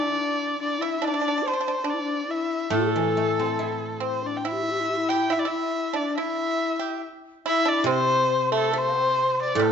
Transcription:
0.00 1.87 E3 medium
0.00 0.16 G3 medium
0.00 0.55 D4 medium
0.00 0.76 D4 medium
0.00 0.61 D5 medium
0.60 0.80 D4 medium
0.60 0.83 D5 medium
0.79 1.00 E4 medium
0.79 1.01 E4 medium
0.79 1.07 E5 medium
0.98 1.44 D4 medium
0.98 1.06 D4 medium
1.05 1.13 D4 medium
1.05 1.49 D5 medium
1.14 1.20 D4 medium
1.21 1.27 D4 medium
1.28 1.37 D4 medium
1.38 1.45 D4 soft
1.43 1.85 C5 medium
1.48 1.52 D4 soft
1.48 1.91 C5 medium
1.53 1.59 D4 soft
1.61 1.67 D4 medium
1.68 1.75 D4 medium
1.84 2.68 D4 medium
1.84 1.95 D4 medium
1.90 2.32 D5 medium
1.94 2.02 E4 medium
2.01 2.26 D4 medium
2.27 2.68 E4 medium
2.27 2.75 E5 medium
2.70 5.31 A2 medium
2.70 3.97 A3 medium
2.70 4.03 A4 medium
2.70 3.79 A4 medium
2.96 4.69 E3 soft
3.17 4.90 A3 soft
3.39 5.12 C4 soft
3.59 5.32 E4 soft
4.00 4.42 C4 medium
4.00 4.23 C5 medium
4.04 4.28 C5 medium
4.25 4.48 D4 medium
4.25 4.39 D5 medium
4.37 4.49 G5 medium
4.45 5.06 E4 medium
4.45 4.54 E4 medium
4.45 5.10 E5 medium
4.52 4.65 G4 medium
4.63 4.73 E4 medium
4.71 4.82 G4 medium
4.80 4.91 E4 medium
4.90 4.99 G4 medium
4.97 5.34 E4 medium
5.09 5.30 G4 medium
5.09 5.34 G5 medium
5.30 5.44 E4 medium
5.30 5.41 E5 medium
5.36 5.47 E4 medium
5.36 5.49 D5 medium
5.45 5.92 E4 medium
5.45 5.97 E5 medium
5.51 6.00 E4 medium
5.93 6.15 D4 medium
5.93 6.18 D5 medium
5.99 6.21 D4 medium
6.18 6.78 E4 medium
6.18 7.04 E4 medium
6.18 6.99 E5 medium
6.79 7.00 G4 medium
7.46 7.65 E4 medium
7.46 7.89 E4 medium
7.46 7.71 E5 loud
7.65 7.86 D4 medium
7.65 7.89 D5 loud
7.84 9.57 C3 medium
7.84 8.47 C4 medium
7.84 8.53 C5 loud
7.90 8.49 C5 loud
8.52 8.72 A3 medium
8.52 8.74 A4 medium
8.57 8.80 A4 medium
8.73 8.99 A3 medium
8.73 9.56 C5 medium
8.78 9.40 C5 loud
8.99 9.55 C4 medium
9.43 9.64 D5 medium
9.55 9.72 A2 medium
9.55 9.72 A4 medium
9.59 9.72 G3 medium
9.59 9.72 A4 medium

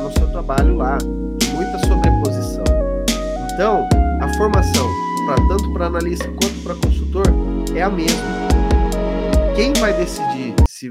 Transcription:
0.00 0.12 D#1 loud
0.00 0.57 F#3 medium
0.00 0.60 A#3 medium
0.00 0.58 C#4 medium
0.00 0.59 D#4 medium
0.00 0.60 G#4 medium
0.00 0.38 D#5 medium
0.16 0.56 D#1 loud
0.16 kick medium
0.16 closed hi-hat medium
0.57 1.79 G#1 loud
0.57 0.73 F#3 medium
0.57 0.74 B3 medium
0.57 0.74 C#4 medium
0.57 0.74 D#4 medium
0.57 0.75 A#4 loud
0.57 kick loud
0.57 closed hi-hat medium
0.78 1.57 F#3 medium
0.78 1.58 B3 medium
0.78 1.58 C#4 medium
0.78 1.58 D#4 medium
0.78 1.59 A#4 loud
1.00 closed hi-hat medium
1.41 1.85 F#5 loud
1.41 snare loud
1.41 closed hi-hat medium
1.82 2.03 G#1 loud
1.82 3.09 F#3 medium
1.82 3.09 B3 medium
1.82 3.10 C#4 medium
1.82 3.10 D#4 medium
1.82 3.10 F#4 medium
1.82 2.26 G#5 loud
1.82 kick loud
1.82 closed hi-hat medium
2.04 2.47 G#2 loud
2.04 kick loud
2.25 2.52 D#5 medium
2.25 closed hi-hat medium
2.46 2.65 F#1 medium
2.52 2.82 D#5 loud
2.66 3.87 F#1 loud
2.66 kick medium
2.66 closed hi-hat medium
2.80 3.08 C#5 medium
3.08 3.37 D#5 medium
3.08 snare loud
3.08 closed hi-hat medium
3.36 3.64 F#5 loud
3.49 closed hi-hat medium
3.64 3.94 F#5 loud
3.90 4.51 C#2 loud
3.90 4.07 F3 medium
3.90 4.07 B3 medium
3.90 4.08 C#4 medium
3.90 4.08 D#4 medium
3.90 4.08 G#4 medium
3.90 4.19 F5 loud
3.90 kick loud
3.90 closed hi-hat medium
4.11 4.91 F3 medium
4.11 4.91 B3 medium
4.11 4.91 C#4 medium
4.11 4.92 D#4 medium
4.11 4.20 F#4 medium
4.20 4.96 G#4 medium
4.20 4.45 G#5 loud
4.33 closed hi-hat medium
4.48 4.73 G#5 loud
4.54 4.94 F2 loud
4.54 kick loud
4.74 5.96 B5 loud
4.74 snare loud
4.74 closed hi-hat medium
5.16 6.42 F3 medium
5.16 6.44 A#3 medium
5.16 6.43 B3 medium
5.16 6.43 C#4 medium
5.16 6.43 D#4 medium
5.16 closed hi-hat medium
5.37 6.79 C#2 loud
5.37 kick loud
5.59 closed hi-hat medium
6.01 closed hi-hat medium
6.21 cross-stick loud
6.41 snare loud
6.41 closed hi-hat medium
6.83 7.23 C#2 loud
6.83 kick medium
6.83 closed hi-hat medium
7.24 8.46 F#1 loud
7.24 7.40 F#3 medium
7.24 10.55 F#3 medium
7.24 7.40 A#3 medium
7.24 10.55 C#4 medium
7.24 7.41 C#4 medium
7.24 10.54 E4 medium
7.24 7.41 E4 medium
7.24 10.55 G#4 medium
7.24 7.42 G#4 loud
7.24 10.54 A#4 medium
7.24 kick loud
7.24 closed hi-hat medium
7.44 8.24 F#3 medium
7.44 8.24 A#3 medium
7.44 8.25 C#4 medium
7.44 8.25 E4 medium
7.44 8.26 G#4 loud
7.67 closed hi-hat medium
8.08 8.53 F#5 loud
8.08 snare loud
8.08 closed hi-hat medium
8.48 8.70 F#1 loud
8.48 9.75 F#3 medium
8.48 8.56 G#3 medium
8.48 9.76 C#4 medium
8.48 9.77 E4 medium
8.48 9.77 G#4 medium
8.48 8.94 G#5 loud
8.48 kick loud
8.48 closed hi-hat medium
8.56 9.79 A#3 medium
8.71 9.31 F#1 loud
8.71 kick loud
8.92 9.20 D#5 medium
8.92 closed hi-hat medium
9.20 9.49 D#5 medium
9.33 10.13 F#1 loud
9.33 kick medium
9.33 closed hi-hat medium
9.48 9.75 C#5 medium
9.75 10.01 D#5 loud
9.75 snare loud
9.75 closed hi-hat medium
10.16 10.31 G#5 loud
10.16 closed hi-hat medium
10.57 10.66 B1 loud
10.57 10.66 F#3 medium
10.57 10.66 B3 medium
10.57 10.66 C#4 medium
10.57 10.66 D#4 medium
10.57 10.66 A#4 medium
10.57 10.66 A#5 loud
10.57 kick loud
10.57 closed hi-hat medium

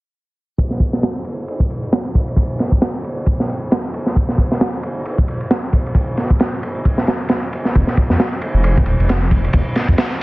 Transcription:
0.58 kick loud
0.58 ride medium
0.71 snare soft
0.80 kick medium
0.80 ride medium
0.93 snare soft
1.03 snare loud
1.03 ride medium
1.24 ride medium
1.48 ride medium
1.60 kick medium
1.70 ride medium
1.83 ride soft
1.93 snare loud
1.93 ride medium
2.15 kick medium
2.15 ride medium
2.28 ride soft
2.37 kick loud
2.37 ride medium
2.59 snare soft
2.59 ride medium
2.72 kick medium
2.82 snare loud
2.82 ride medium
3.04 ride medium
3.26 kick loud
3.26 ride medium
3.40 snare soft
3.49 ride medium
3.71 snare loud
3.71 ride medium
3.84 ride soft
3.94 ride medium
4.06 snare soft
4.16 kick loud
4.16 ride medium
4.29 snare soft
4.38 kick medium
4.38 ride medium
4.52 snare soft
4.61 snare loud
4.61 ride medium
4.83 ride medium
5.05 ride medium
5.18 kick loud
5.28 ride medium
5.41 ride soft
5.51 snare loud
5.51 ride medium
5.73 kick medium
5.73 ride medium
5.86 ride soft
5.95 kick medium
5.95 ride medium
6.17 snare soft
6.17 ride medium
6.30 kick medium
6.39 snare loud
6.39 ride medium
6.63 ride medium
6.85 kick medium
6.85 ride medium
6.98 snare medium
7.07 snare medium
7.07 ride medium
7.29 snare loud
7.29 ride medium
7.42 ride soft
7.53 ride medium
7.65 snare soft
7.75 7.83 F1 medium
7.75 kick loud
7.75 ride medium
7.87 snare soft
7.97 kick medium
7.97 ride medium
8.10 8.16 F2 medium
8.10 snare soft
8.19 snare loud
8.19 ride medium
8.41 ride medium
8.54 8.81 F1 loud
8.64 ride medium
8.78 kick medium
8.86 8.95 D#1 medium
8.86 ride medium
8.99 9.48 F1 medium
8.99 ride soft
9.09 snare loud
9.09 ride medium
9.31 kick medium
9.31 ride medium
9.44 ride soft
9.53 9.62 F1 medium
9.53 kick loud
9.53 ride medium
9.75 snare soft
9.75 ride medium
9.89 9.95 F2 medium
9.89 kick medium
9.98 snare loud
9.98 ride medium

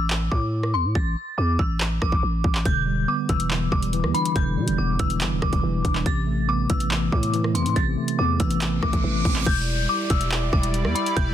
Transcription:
0.00 0.30 A1 loud
0.10 clap loud
0.31 0.76 A2 loud
0.31 0.71 D6 medium
0.31 kick medium
0.63 cross-stick medium
0.74 0.86 E2 loud
0.74 0.90 C6 medium
0.85 0.95 A2 loud
0.95 1.16 A1 loud
0.95 1.35 A6 loud
0.95 kick loud
1.38 1.58 E2 loud
1.38 1.54 D6 medium
1.59 2.00 A1 loud
1.59 1.75 E6 medium
1.59 kick medium
1.80 clap loud
2.02 2.12 A1 loud
2.02 2.62 D6 medium
2.02 kick medium
2.02 cross-stick medium
2.12 2.22 A1 loud
2.12 kick loud
2.23 2.43 A1 loud
2.44 2.65 A1 loud
2.44 kick loud
2.55 clap medium
2.65 3.06 E1 loud
2.65 3.72 D3 medium
2.65 3.06 G6 loud
2.65 kick loud
2.65 closed hi-hat medium
2.86 3.70 G3 medium
3.08 4.14 B3 medium
3.08 3.24 D6 medium
3.29 3.70 E1 loud
3.29 3.92 E3 medium
3.29 3.46 E6 medium
3.29 kick medium
3.29 closed hi-hat medium
3.40 closed hi-hat medium
3.51 clap loud
3.72 4.05 E1 loud
3.72 4.56 G3 medium
3.72 4.12 D6 medium
3.72 kick medium
3.82 closed hi-hat medium
3.93 4.99 E3 medium
3.93 closed hi-hat medium
4.04 4.14 E2 loud
4.04 cross-stick medium
4.14 5.21 D4 medium
4.14 4.31 B5 medium
4.14 closed hi-hat medium
4.25 closed hi-hat medium
4.35 4.59 E1 loud
4.35 5.42 D3 medium
4.35 4.76 G6 loud
4.35 kick loud
4.35 closed hi-hat medium
4.57 4.69 B2 loud
4.57 5.41 G3 medium
4.68 4.78 E1 loud
4.68 closed hi-hat medium
4.78 4.99 E1 loud
4.78 5.85 B3 medium
4.78 4.94 D6 medium
4.99 5.22 E1 loud
4.99 5.62 E3 medium
4.99 5.16 E6 medium
4.99 kick medium
4.99 closed hi-hat medium
5.10 closed hi-hat medium
5.21 5.33 G1 loud
5.21 clap loud
5.21 closed hi-hat medium
5.32 5.42 E1 loud
5.42 5.52 E1 loud
5.42 6.06 G3 medium
5.42 6.02 D6 medium
5.42 kick medium
5.42 cross-stick loud
5.53 5.63 E1 loud
5.53 kick loud
5.53 closed hi-hat medium
5.63 5.84 E1 loud
5.63 6.06 E3 medium
5.84 6.05 E1 loud
5.84 6.06 D4 medium
5.84 kick loud
5.84 closed hi-hat medium
5.95 clap medium
6.06 6.67 A1 loud
6.06 7.12 C3 loud
6.06 6.46 A6 loud
6.06 kick loud
6.06 closed hi-hat medium
6.27 7.11 A3 medium
6.48 7.55 B3 medium
6.48 6.65 D6 medium
6.70 7.11 A1 loud
6.70 7.32 E3 loud
6.70 6.86 E6 medium
6.70 kick loud
6.70 closed hi-hat medium
6.80 closed hi-hat medium
6.91 clap loud
7.12 7.56 A2 loud
7.12 7.96 A3 medium
7.12 7.52 D6 medium
7.12 kick medium
7.23 closed hi-hat medium
7.34 8.39 E3 medium
7.34 closed hi-hat medium
7.44 cross-stick medium
7.55 7.67 E2 loud
7.55 8.61 C4 medium
7.55 7.71 C6 medium
7.55 closed hi-hat medium
7.65 7.76 A2 loud
7.65 closed hi-hat medium
7.76 7.97 A1 loud
7.76 8.82 C3 medium
7.76 8.16 A6 loud
7.76 kick loud
7.76 closed hi-hat medium
7.97 8.81 A3 medium
8.08 closed hi-hat medium
8.18 8.39 E2 loud
8.18 9.25 B3 medium
8.18 8.35 D6 medium
8.40 8.81 A1 loud
8.40 9.03 E3 medium
8.40 8.56 E6 medium
8.40 kick medium
8.40 closed hi-hat medium
8.51 closed hi-hat medium
8.61 clap loud
8.61 closed hi-hat medium
8.61 reverse cymbal medium
8.82 8.93 A1 loud
8.82 9.46 A3 medium
8.82 9.43 D6 medium
8.82 kick medium
8.82 cross-stick loud
8.93 9.03 A1 loud
8.93 kick loud
8.93 closed hi-hat medium
9.04 9.24 A1 loud
9.04 9.46 E3 medium
9.25 9.46 A1 loud
9.25 9.47 C4 medium
9.25 kick loud
9.25 open hi-hat medium
9.36 clap medium
9.46 9.87 E1 loud
9.46 11.34 G3 medium
9.46 11.34 E4 medium
9.46 11.34 D5 medium
9.46 9.86 G6 loud
9.46 kick loud
9.46 closed hi-hat medium
9.46 crash loud
9.46 downlifter medium
9.89 10.05 D6 medium
10.10 10.51 E1 loud
10.10 10.26 E6 medium
10.10 kick loud
10.10 closed hi-hat medium
10.21 closed hi-hat medium
10.31 clap loud
10.53 10.86 E1 loud
10.53 10.93 D6 medium
10.53 kick loud
10.63 closed hi-hat medium
10.74 closed hi-hat medium
10.85 10.95 E2 loud
10.85 cross-stick medium
10.95 11.11 B5 medium
10.95 closed hi-hat medium
11.06 closed hi-hat medium
11.17 11.34 E1 loud
11.17 11.34 G6 loud
11.17 kick loud
11.17 closed hi-hat medium

